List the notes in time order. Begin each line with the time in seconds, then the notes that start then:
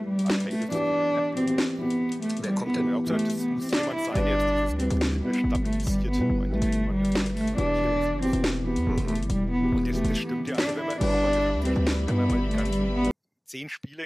Already playing: G3 E4 B4
0.08 G3
0.19 closed hi-hat
0.26 snare, closed hi-hat
0.33 closed hi-hat
0.40 closed hi-hat
0.51 A3, open hi-hat
0.62 closed hi-hat
0.71 E3 B3 D4 G4, closed hi-hat
1.35 E3 B3 C4 G4, closed hi-hat
1.46 E3 B3 G4, closed hi-hat
1.58 snare, closed hi-hat
1.78 E3 B3 G4
1.90 closed hi-hat
2.12 closed hi-hat
2.22 A3, closed hi-hat
2.30 closed hi-hat
2.37 closed hi-hat
2.44 G3, closed hi-hat
2.65 B3
2.75 E3 B3 G4
3.06 E3 A3 B3 G4
3.19 closed hi-hat
3.30 closed hi-hat
3.40 B3
3.62 C4, closed hi-hat
3.69 D4, snare, closed hi-hat
3.76 closed hi-hat
3.83 closed hi-hat
3.94 E4
4.05 closed hi-hat
4.14 G1 G3 D4 E4 B4, closed hi-hat
4.69 D2
4.78 G3 C4 E4 B4, closed hi-hat
4.89 D2 G3 E4 B4, closed hi-hat
5.01 snare, closed hi-hat
5.21 G3 B3 E4 B4
5.33 closed hi-hat
5.44 G1
5.55 G1, closed hi-hat
5.65 A3, closed hi-hat
5.73 closed hi-hat
5.80 closed hi-hat
5.87 G1 G3, closed hi-hat
6.08 B3
6.17 B2 G3 E4 B4
6.30 G1
6.49 A1 G3 A3 E4 B4
6.62 G1, closed hi-hat
6.72 closed hi-hat
6.94 G3
7.05 closed hi-hat
7.12 snare, closed hi-hat
7.19 closed hi-hat
7.26 closed hi-hat
7.37 A3, open hi-hat
7.47 closed hi-hat
7.57 E1 E3 B3 D4 G4, closed hi-hat
8.12 F#1
8.21 E3 B3 C4 G4, closed hi-hat
8.31 E1 E3 B3, closed hi-hat
8.44 snare, closed hi-hat
8.64 E3 B3 G4
8.76 E2, closed hi-hat
8.87 E1
8.97 E1, closed hi-hat
9.08 A3, closed hi-hat
9.15 G1, closed hi-hat
9.22 closed hi-hat
9.30 E1 G3, closed hi-hat
9.51 B3
9.60 E3 B3 G4
9.72 E1
9.92 E3 A3 B3 G4
10.04 E1, closed hi-hat
10.15 closed hi-hat
10.26 B3
10.47 C4, closed hi-hat
10.54 D4, snare, closed hi-hat
10.62 closed hi-hat
10.69 closed hi-hat
10.79 E4
10.90 closed hi-hat
10.99 G1 G3 D4 E4 G4 B4 D5 E5 B5, closed hi-hat, crash
11.33 closed hi-hat
11.55 D2
11.64 G3 C4 E4 B4, closed hi-hat
11.74 D2 G3 E4 B4
11.87 snare, closed hi-hat
12.06 G2 G3 B3 E4 B4, closed hi-hat
12.30 G1, closed hi-hat
12.51 A3, closed hi-hat
12.58 closed hi-hat
12.65 closed hi-hat
12.72 G3, closed hi-hat
12.94 B3
13.03 G3 E4 B4, closed hi-hat